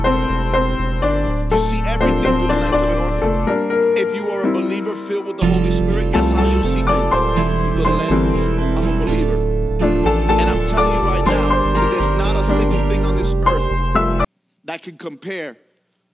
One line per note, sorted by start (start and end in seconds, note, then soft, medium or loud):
0.00 0.25 E1 medium
0.00 1.23 G3 soft
0.00 1.29 A3 medium
0.00 0.06 C4 soft
0.00 1.23 E4 medium
0.00 1.29 A4 medium
0.04 0.51 C4 medium
0.04 0.50 C5 medium
0.29 0.75 E1 loud
0.54 1.00 C4 medium
0.54 1.04 C5 medium
0.79 1.01 E1 medium
1.02 1.26 G1 medium
1.02 1.38 D4 medium
1.02 1.38 D5 medium
1.27 2.21 D1 medium
1.51 1.98 A3 medium
1.51 2.02 A4 medium
2.00 2.70 F3 soft
2.00 2.70 A3 soft
2.00 2.24 C4 medium
2.00 2.49 D4 medium
2.00 2.23 C5 medium
2.25 2.70 D1 medium
2.25 2.48 C4 medium
2.25 2.48 C5 medium
2.49 2.55 D4 medium
2.49 2.55 D5 loud
2.72 3.19 D1 loud
2.72 3.19 D4 medium
2.72 3.23 D5 loud
3.22 3.45 F1 medium
3.22 3.46 A3 medium
3.22 3.47 A4 medium
3.47 4.16 G3 soft
3.47 3.70 A#3 medium
3.47 4.17 D4 medium
3.47 3.68 A#4 medium
3.70 5.14 A#3 medium
3.70 5.13 A#4 medium
4.43 5.38 G3 medium
4.43 5.38 C4 soft
4.43 5.38 E4 medium
5.41 5.77 F1 loud
5.41 5.90 F3 medium
5.41 5.90 G3 medium
5.41 5.91 C4 medium
5.41 5.91 F4 loud
5.41 5.93 A4 loud
5.80 6.13 F1 medium
5.90 6.15 G3 medium
5.90 6.16 C4 medium
5.90 6.15 F4 medium
5.90 6.13 A4 medium
6.14 6.61 C2 medium
6.14 7.32 F3 medium
6.14 7.33 G3 soft
6.14 7.33 A3 medium
6.14 6.39 C4 soft
6.14 6.40 F4 medium
6.14 6.39 A4 medium
6.14 6.37 A4 medium
6.14 6.36 A5 medium
6.38 6.64 G3 medium
6.38 6.64 C4 medium
6.38 6.63 F4 medium
6.38 6.85 A4 medium
6.38 6.84 A5 medium
6.42 6.62 A4 medium
6.63 7.09 F1 medium
6.63 6.87 C4 soft
6.63 6.88 F4 medium
6.63 6.88 A4 medium
6.87 7.35 G3 medium
6.87 7.36 C4 medium
6.87 7.37 F4 medium
6.87 7.37 A4 medium
6.87 7.11 D5 medium
6.87 7.13 D6 medium
7.11 7.35 D1 medium
7.11 7.82 C5 medium
7.11 7.83 C6 medium
7.36 7.72 E1 medium
7.36 7.85 E3 loud
7.36 7.83 G3 medium
7.36 7.85 C4 medium
7.36 7.86 E4 loud
7.36 7.87 A4 medium
7.75 7.98 E1 medium
7.85 8.10 G3 medium
7.85 8.10 C4 medium
7.85 8.09 E4 medium
7.85 8.07 A4 medium
7.85 9.04 C5 medium
7.85 9.03 C6 medium
8.08 8.33 G1 medium
8.08 9.04 E3 medium
8.08 9.04 G3 soft
8.08 9.04 C4 medium
8.08 8.34 C4 soft
8.08 8.35 E4 medium
8.08 8.34 A4 medium
8.34 9.04 E1 loud
8.34 8.59 G3 medium
8.34 8.59 C4 medium
8.34 8.59 E4 medium
8.34 8.57 A4 medium
8.58 8.82 C4 medium
8.58 8.83 E4 medium
8.58 8.83 A4 medium
8.82 9.07 G3 medium
8.82 9.08 C4 medium
8.82 9.07 E4 medium
8.82 9.06 A4 medium
9.07 9.66 D1 loud
9.07 12.59 D3 medium
9.07 9.78 A3 medium
9.07 9.80 D4 medium
9.07 9.80 F4 medium
9.07 9.80 A4 medium
9.70 10.03 D1 medium
9.79 10.14 F3 medium
9.79 10.04 A3 medium
9.79 10.15 A3 medium
9.79 10.05 D4 medium
9.79 10.15 D4 medium
9.79 10.04 F4 medium
9.79 10.02 A4 medium
10.04 10.51 A1 medium
10.04 10.28 D4 soft
10.04 10.29 F4 medium
10.04 10.29 A4 medium
10.04 10.12 A4 medium
10.04 10.11 A5 medium
10.28 10.53 A3 medium
10.28 10.54 D4 medium
10.28 10.53 F4 medium
10.28 10.75 A4 medium
10.28 10.51 A4 medium
10.28 10.79 A5 loud
10.52 10.99 D1 medium
10.52 10.76 D4 medium
10.52 10.77 F4 medium
10.52 10.77 A4 medium
10.76 11.25 A3 medium
10.76 11.25 D4 medium
10.76 11.27 F4 medium
10.76 11.27 A4 medium
10.76 11.24 D5 medium
10.76 11.23 D6 loud
11.02 11.25 F1 medium
11.25 11.62 G1 loud
11.25 11.74 G3 medium
11.25 12.47 G3 medium
11.25 12.47 A#3 soft
11.25 11.74 D4 loud
11.25 12.48 D4 medium
11.25 11.76 G4 loud
11.25 11.76 A#4 loud
11.25 11.50 C5 medium
11.25 11.49 C6 medium
11.50 11.75 C5 medium
11.50 11.76 C6 loud
11.65 11.88 G1 medium
11.74 11.99 G3 medium
11.74 12.00 D4 medium
11.74 11.99 G4 medium
11.74 12.94 A#4 medium
11.74 11.97 A#4 medium
11.74 12.93 A#5 medium
11.98 12.23 G1 loud
11.98 12.23 D4 medium
11.98 12.24 G4 medium
11.98 12.23 A#4 medium
12.23 13.18 G1 loud
12.23 12.48 G3 medium
12.23 12.49 D4 medium
12.23 12.48 G4 medium
12.23 12.46 A#4 medium
12.47 12.70 G3 soft
12.47 12.71 A#3 soft
12.47 12.71 D4 medium
12.47 12.72 G4 medium
12.47 12.72 A#4 medium
12.71 13.72 G3 medium
12.71 13.21 D4 medium
12.71 13.72 G4 medium
12.71 13.22 A#4 medium
13.22 13.67 F1 loud
13.46 13.92 C5 medium
13.46 13.96 C6 loud
13.70 14.25 F1 loud
13.94 14.25 F3 medium
13.94 14.25 G3 medium
13.94 14.25 A3 medium
13.94 14.18 E5 medium
13.94 14.20 E6 loud
14.20 14.25 D5 medium
14.20 14.25 D6 medium